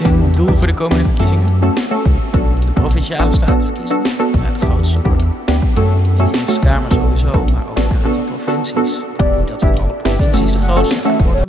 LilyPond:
<<
  \new Staff \with { instrumentName = "Soft synth lead" } { \time 4/4 \key b \minor \tempo 4 = 105 r1 | r1 | r1 | r1 |
d''8 r16 e''16 r8 e''16 d''16 r8 fis''16 r8 e''16 r16 cis''16 | }
  \new Staff \with { instrumentName = "Synth stab" } { \time 4/4 \key b \minor <b d' e' g'>8. <b d' e' g'>16 r8 <b d' e' g'>16 r16 <a cis' fis' a'>8. <a cis' fis' a'>16 r16 <a cis' fis' a'>16 r8 | <b d' fis' a'>8. <b d' fis' a'>16 r8 <b d' fis' a'>16 r16 <b d' fis' a'>8. <b d' fis' a'>16 r16 <b d' fis' a'>16 r8 | <b d' e' g'>8. <b d' e' g'>16 r8 <b d' e' g'>16 r16 <a cis' fis' a'>8. <a cis' fis' a'>16 r16 <a cis' fis' a'>16 r8 | <b d' fis' a'>8. <b d' fis' a'>16 r8 <b d' fis' a'>16 r16 <b d' fis' a'>8. <b d' fis' a'>16 r16 <b d' fis' a'>16 r8 |
<b d' e' g'>8. <b d' e' g'>16 r8 <b d' e' g'>16 r16 <a cis' fis' a'>8. <a cis' fis' a'>16 r16 <a cis' fis' a'>16 r8 | }
  \new Staff \with { instrumentName = "Analog synth bass" } { \clef bass \time 4/4 \key b \minor e,8. e,8 r16 d,16 r16 fis,4 r8 cis,16 r16 | b,,8. b,,8 r16 a,,16 r4. r16 b,,16 r16 | e,8. e,8 r16 d,16 r16 fis,4 r8 cis,16 r16 | b,,8. b,,8 r16 a,,16 r2 r16 |
e,,8 r16 fis,,8 r16 g,,16 r16 fis,,4 r8 e,,8 | }
  \new DrumStaff \with { instrumentName = "Drums" } \drummode { \time 4/4 <hh bd>8 hh16 bd16 hh8 <hh sn>16 bd16 hh8 hh8 <hh sn>8 <hh bd>8 | <hh bd>8 hh16 bd16 hh8 hh16 bd16 <hh bd>8 hh8 <hh sn>8 <hh bd>8 | <hh bd>8 hh16 bd16 hh8 <hh sn>16 bd16 hh8 hh8 <hh sn>8 <hh bd>8 | <hh bd>8 hh16 bd16 hh8 <hh sn>16 bd16 r4 r4 |
<hh bd>8 hh16 bd16 hh8 <hh sn>16 bd16 hh8 hh8 <hh sn>8 <hh bd>8 | }
>>